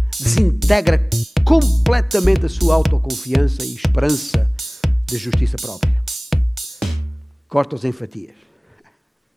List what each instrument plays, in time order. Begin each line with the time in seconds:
0.13 open hi-hat
0.25 analog synth bass A#2
0.38 kick
0.62 analog synth bass A#1, open hi-hat
0.87 kick
1.12 analog synth bass A#2, open hi-hat
1.37 kick
1.49 analog synth bass A#1
1.61 open hi-hat
1.86 analog synth bass A#1, kick
2.11 open hi-hat
2.24 analog synth bass A#1
2.36 kick
2.61 analog synth bass A#1, open hi-hat
2.85 kick
3.10 open hi-hat
3.35 kick
3.60 open hi-hat
3.85 kick
4.09 open hi-hat
4.34 kick
4.59 open hi-hat
4.84 kick
5.09 open hi-hat
5.33 kick
5.58 open hi-hat
5.83 kick
6.08 open hi-hat
6.33 kick
6.57 open hi-hat
6.82 snare, floor tom